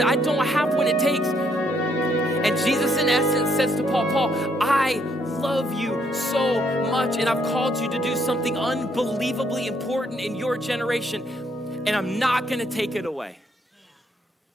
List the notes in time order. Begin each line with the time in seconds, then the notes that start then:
Already playing: A1 D#3 B3 F#4 B4
0.25 C#5
0.60 F#3 B3 F#4 D#5
1.33 C#5
1.66 G#1 E3 B3 B4
2.37 C#5
2.71 D#3 G#3 G#4 B4
3.45 G#4
3.83 E3 G#3 E4 C#5
4.55 B4
4.87 E3 B3 F#4
5.20 E4
5.54 G#4
5.86 F#1 C#3 A#3 A#4 C#5
6.53 E5
6.87 G#4 D#5
7.21 D#3
7.56 C#5
7.86 G#1 E3 B3 B4
8.57 E5
8.92 F#1 C#3 A#3 F#4 D#5
9.65 C#5
10.04 B1 D#3 B3 D#4 C#5
11.24 D#3 B3 B4